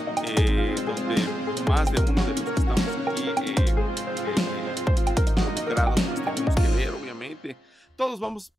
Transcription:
0.00 0.35 A#3 medium
0.00 0.35 D#4 medium
0.00 0.35 F#4 medium
0.00 0.35 D#5 medium
0.07 0.13 D#4 medium
0.17 0.23 D#4 medium
0.17 closed hi-hat medium
0.17 low woodblock medium
0.27 0.33 D#4 medium
0.27 closed hi-hat medium
0.37 1.95 G#3 medium
0.37 1.95 C4 medium
0.37 1.95 F4 medium
0.37 0.43 G#4 medium
0.37 1.95 C5 medium
0.37 kick loud
0.37 closed hi-hat medium
0.47 0.53 C4 medium
0.47 closed hi-hat soft
0.57 0.63 F4 medium
0.67 0.73 C4 medium
0.77 0.83 C4 medium
0.77 closed hi-hat medium
0.87 0.93 G#4 medium
0.97 1.03 C4 medium
0.97 closed hi-hat soft
1.07 1.13 F4 medium
1.17 1.23 C4 medium
1.17 snare loud
1.17 closed hi-hat medium
1.27 1.33 G#4 medium
1.37 1.43 C4 medium
1.47 1.53 G#4 medium
1.57 1.63 C4 medium
1.57 closed hi-hat medium
1.67 1.73 G#4 medium
1.67 kick loud
1.77 1.83 C4 medium
1.77 closed hi-hat soft
1.87 1.93 C4 medium
1.87 closed hi-hat medium
1.87 low woodblock medium
1.97 3.55 A#3 medium
1.97 3.55 C#4 medium
1.97 3.55 F#4 medium
1.97 2.03 A#4 medium
1.97 3.55 C#5 medium
1.97 kick loud
1.97 closed hi-hat medium
2.07 2.13 C#4 medium
2.07 closed hi-hat medium
2.17 2.23 F#4 medium
2.17 snare medium
2.27 2.33 C#4 medium
2.37 2.43 C#4 medium
2.37 closed hi-hat medium
2.47 2.53 A#4 medium
2.57 2.63 C#4 medium
2.57 kick medium
2.57 closed hi-hat soft
2.67 2.73 F#4 medium
2.77 2.83 C#4 medium
2.77 snare loud
2.77 closed hi-hat medium
2.87 2.93 A#4 medium
2.97 3.03 C#4 medium
3.07 3.13 A#4 medium
3.07 low woodblock medium
3.17 3.23 C#4 medium
3.17 closed hi-hat medium
3.27 3.33 A#4 loud
3.37 3.43 C#4 medium
3.37 closed hi-hat soft
3.37 low woodblock medium
3.47 3.53 C#4 medium
3.47 closed hi-hat soft
3.57 5.15 G#3 medium
3.57 5.15 C4 medium
3.57 5.15 F4 medium
3.57 3.63 C5 loud
3.57 5.15 C5 medium
3.57 kick loud
3.57 closed hi-hat medium
3.67 3.73 F4 medium
3.67 closed hi-hat medium
3.77 3.83 G#4 medium
3.87 3.93 F4 medium
3.97 4.03 F4 medium
3.97 closed hi-hat medium
4.07 4.13 C5 medium
4.17 4.23 F4 medium
4.17 closed hi-hat soft
4.27 4.33 G#4 medium
4.37 4.43 F4 medium
4.37 snare loud
4.37 closed hi-hat medium
4.47 4.53 C5 medium
4.57 4.63 F4 medium
4.67 4.73 C5 medium
4.77 4.83 F4 medium
4.77 closed hi-hat medium
4.87 4.93 C5 medium
4.87 kick loud
4.97 5.03 F4 medium
4.97 closed hi-hat soft
5.07 5.13 F4 medium
5.07 closed hi-hat medium
5.07 low woodblock medium
5.17 5.96 A#3 medium
5.17 5.96 D#4 medium
5.17 6.55 F#4 medium
5.17 5.23 A#4 loud
5.17 5.96 D#5 medium
5.17 kick loud
5.17 closed hi-hat medium
5.27 5.33 D#4 medium
5.27 closed hi-hat medium
5.37 5.43 F#4 loud
5.37 snare medium
5.47 5.53 D#4 medium
5.57 5.63 D#4 medium
5.57 closed hi-hat medium
5.67 5.73 A#4 medium
5.77 5.83 D#4 medium
5.77 kick medium
5.77 closed hi-hat medium
5.87 5.93 F#4 medium
5.87 low woodblock medium
5.97 6.56 A#3 medium
5.97 6.03 C#4 medium
5.97 6.56 C#4 medium
5.97 6.56 C#5 medium
5.97 snare loud
5.97 closed hi-hat medium
6.07 6.13 F4 medium
6.17 6.23 C#4 medium
6.27 6.33 D#4 medium
6.27 low woodblock medium
6.37 6.43 C#4 medium
6.37 closed hi-hat medium
6.47 6.53 D#4 loud
6.47 kick medium
6.57 6.75 G#3 medium
6.57 6.75 C4 medium
6.57 6.75 F4 medium
6.57 6.72 F4 medium
6.57 6.75 C5 medium
6.57 kick loud
6.57 crash medium

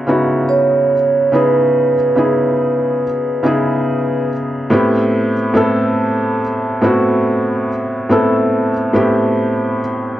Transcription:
0.00 0.07 C#3 medium
0.00 0.08 B3 medium
0.00 0.08 D#4 medium
0.00 0.09 E4 medium
0.00 4.73 F4 medium
0.00 0.10 F#4 medium
0.07 0.93 C#3 medium
0.07 0.93 B3 medium
0.07 0.93 D#4 medium
0.07 0.94 E4 medium
0.07 0.94 F#4 medium
0.49 1.36 C#5 medium
1.32 1.94 C#3 medium
1.32 1.94 B3 medium
1.32 1.94 D#4 medium
1.32 1.95 E4 medium
1.32 1.95 G#4 medium
1.32 4.26 B4 medium
2.15 3.03 C#3 medium
2.15 3.03 B3 medium
2.15 3.03 D#4 medium
2.15 3.04 E4 medium
2.15 3.04 G#4 medium
3.43 4.30 C#3 medium
3.43 4.30 B3 medium
3.43 4.30 D#4 medium
3.43 4.31 E4 medium
3.43 4.31 G#4 medium
4.70 5.32 A2 medium
4.70 5.32 B3 medium
4.70 5.32 C4 medium
4.70 5.33 E4 medium
4.70 5.33 G4 medium
5.54 6.41 A2 medium
5.54 6.41 B3 medium
5.54 6.41 C4 medium
5.54 6.42 E4 medium
5.54 6.42 A4 medium
6.81 7.68 A2 medium
6.81 7.68 B3 medium
6.81 7.69 C4 medium
6.81 7.69 E4 medium
6.81 7.70 F#4 medium
8.09 8.70 A2 medium
8.09 8.71 B3 medium
8.09 8.71 C4 medium
8.09 8.71 E4 medium
8.09 8.72 A4 medium
8.93 9.79 A2 medium
8.93 9.80 B3 medium
8.93 9.80 C4 medium
8.93 9.81 E4 medium
8.93 9.81 G4 medium

